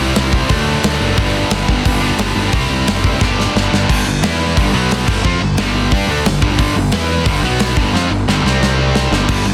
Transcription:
0.00 0.12 C2 medium
0.00 0.48 C3 medium
0.00 0.49 G3 loud
0.00 0.50 C4 loud
0.00 0.50 E4 loud
0.15 0.42 C2 medium
0.15 snare loud
0.15 open hi-hat medium
0.33 kick medium
0.49 0.75 D2 loud
0.49 1.16 D3 medium
0.49 1.17 F#3 loud
0.49 1.17 A3 loud
0.49 1.17 D4 loud
0.49 kick loud
0.49 open hi-hat medium
0.83 0.96 D2 medium
0.83 snare loud
0.83 open hi-hat medium
1.00 1.13 F#1 medium
1.16 1.43 G1 loud
1.16 2.00 G2 medium
1.16 2.01 D3 medium
1.16 2.01 G3 loud
1.16 2.00 B3 loud
1.16 2.00 D4 medium
1.16 kick loud
1.16 open hi-hat medium
1.51 1.64 G1 medium
1.51 snare loud
1.51 open hi-hat medium
1.69 1.81 G1 medium
1.69 kick medium
1.85 2.11 G1 loud
1.85 kick loud
1.85 open hi-hat medium
2.01 2.18 G2 medium
2.01 2.18 D3 medium
2.01 2.20 G3 medium
2.01 2.17 B3 medium
2.01 2.17 D4 medium
2.19 2.31 G1 medium
2.19 2.52 G2 medium
2.19 2.52 D3 medium
2.19 2.52 G3 medium
2.19 2.53 B3 medium
2.19 2.53 D4 medium
2.19 snare loud
2.19 open hi-hat medium
2.36 2.48 G1 loud
2.52 2.66 C2 loud
2.52 3.20 C3 medium
2.52 3.20 G3 medium
2.52 3.20 C4 medium
2.52 3.20 E4 loud
2.52 3.21 G4 loud
2.52 kick loud
2.52 open hi-hat medium
2.69 2.82 C2 loud
2.87 3.12 F#1 medium
2.87 snare loud
2.87 open hi-hat medium
3.04 kick loud
3.21 3.46 G1 loud
3.21 3.87 G2 medium
3.21 3.87 D3 loud
3.21 3.88 G3 medium
3.21 3.88 B3 loud
3.21 3.88 D4 loud
3.21 3.89 G4 loud
3.21 kick loud
3.21 snare medium
3.40 snare medium
3.55 3.68 G1 medium
3.55 snare loud
3.72 3.84 G1 medium
3.72 snare medium
3.89 4.05 G1 medium
3.89 4.05 G2 loud
3.89 4.05 D3 loud
3.89 4.06 G3 loud
3.89 kick loud
3.89 crash loud
4.06 4.21 G1 medium
4.06 4.19 G2 medium
4.06 4.19 D3 medium
4.22 4.53 E2 medium
4.22 4.56 E3 loud
4.22 4.56 B3 loud
4.22 4.56 E4 loud
4.22 snare loud
4.22 open hi-hat medium
4.56 4.72 G1 loud
4.56 4.72 G2 loud
4.56 4.72 D3 loud
4.56 4.73 G3 loud
4.56 kick loud
4.56 open hi-hat medium
4.73 5.04 B1 loud
4.73 5.06 B2 medium
4.73 5.06 F#3 medium
4.73 5.07 B3 loud
4.91 snare loud
4.91 open hi-hat medium
5.06 5.23 G1 loud
5.06 5.23 G2 loud
5.06 5.23 D3 loud
5.06 5.23 G3 loud
5.06 kick loud
5.06 crash loud
5.24 5.40 F2 loud
5.24 5.40 F3 medium
5.24 5.40 C4 loud
5.24 5.41 F4 loud
5.24 kick loud
5.41 5.57 G1 medium
5.41 5.55 G2 medium
5.41 5.54 D3 medium
5.57 5.89 G1 medium
5.57 5.91 G2 medium
5.57 5.91 D3 loud
5.57 5.91 G3 loud
5.57 snare loud
5.57 open hi-hat medium
5.91 6.06 G2 loud
5.91 6.08 G3 medium
5.91 6.09 D4 loud
5.91 6.09 G4 loud
5.91 kick loud
5.91 open hi-hat medium
6.07 6.23 D2 loud
6.07 6.25 D3 medium
6.07 6.25 A3 medium
6.07 6.26 D4 loud
6.25 6.41 G1 medium
6.25 6.40 G2 medium
6.25 6.40 D3 medium
6.25 snare loud
6.25 open hi-hat medium
6.42 6.58 G1 loud
6.42 6.58 G2 loud
6.42 6.59 D3 loud
6.42 6.58 G3 loud
6.42 kick loud
6.59 6.75 G1 loud
6.59 6.75 G2 medium
6.59 6.76 D3 loud
6.59 6.76 G3 loud
6.59 kick loud
6.59 open hi-hat medium
6.76 6.91 G1 medium
6.76 6.90 G2 medium
6.76 6.90 D3 medium
6.92 7.25 E2 medium
6.92 7.25 E3 medium
6.92 7.26 B3 loud
6.92 7.26 E4 loud
6.92 snare loud
6.92 open hi-hat medium
7.26 7.42 G1 loud
7.26 7.43 G2 medium
7.26 7.42 D3 loud
7.26 7.43 G3 loud
7.26 kick loud
7.26 open hi-hat medium
7.42 7.74 B1 loud
7.42 7.76 B2 medium
7.42 7.76 F#3 loud
7.42 7.77 B3 loud
7.60 snare loud
7.60 open hi-hat medium
7.76 7.93 G1 loud
7.76 7.93 G2 loud
7.76 7.93 D3 loud
7.76 7.93 G3 loud
7.76 kick loud
7.93 8.09 F2 loud
7.93 8.10 F3 medium
7.93 8.10 C4 loud
7.93 8.11 F4 loud
7.93 snare medium
8.09 8.26 G1 medium
8.09 8.24 G2 medium
8.09 8.24 D3 medium
8.27 8.42 G1 loud
8.27 8.44 G2 medium
8.27 8.45 D3 loud
8.27 8.45 G3 loud
8.27 snare medium
8.43 9.07 C2 loud
8.43 9.12 C3 medium
8.43 9.12 G3 loud
8.43 9.12 C4 loud
8.43 snare medium
8.63 snare loud
8.95 snare loud
9.11 9.27 G1 loud
9.11 9.28 G2 medium
9.11 9.28 D3 medium
9.11 9.28 G3 loud
9.11 snare medium
9.28 9.44 G1 medium
9.28 9.45 G2 medium
9.28 9.45 D3 medium
9.28 9.45 G3 loud
9.28 kick loud
9.28 crash loud
9.28 crash medium
9.44 9.54 G1 medium
9.44 9.54 G2 medium
9.44 9.54 D3 medium
9.44 crash medium

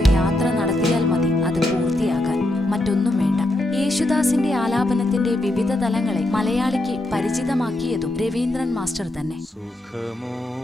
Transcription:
0.00 2.36 G#3 medium
0.00 0.44 B3 soft
0.00 0.84 E4 soft
0.00 2.37 E4 medium
0.00 1.62 G#4 soft
0.00 2.36 B4 medium
0.00 2.37 E5 medium
0.05 0.82 E3 soft
0.05 kick medium
0.45 1.62 B3 soft
0.84 2.40 E3 soft
0.84 cross-stick soft
1.23 2.41 E4 soft
1.62 2.80 B3 soft
1.62 cross-stick soft
2.02 2.41 G#4 soft
2.41 3.19 G3 soft
2.81 3.99 B3 soft
3.20 4.76 G3 soft
3.59 5.56 D4 soft
3.99 5.16 B3 soft
4.38 6.35 G4 soft
4.77 5.55 G3 soft
5.17 6.34 B3 soft
5.56 7.12 G3 soft
5.95 7.13 D4 soft
6.35 7.13 B3 soft
6.75 7.14 G4 soft
7.13 9.45 E3 soft
7.13 9.45 B3 soft
7.13 9.45 E4 soft
7.13 9.45 G#4 medium

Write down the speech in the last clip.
യാത്ര നടത്തിയാൽ മതി അത് പൂർത്തിയാകാൻ. മറ്റൊന്നും വേണ്ട. യേശുദാസിന്റെ ആലാപനത്തിന്റെ വിവിധ തലങ്ങളെ മലയാളിക്ക് പരിചിതമാക്കിയതും രവീന്ദ്രൻ മാസ്റ്റർ തന്നെ. സുഖമോ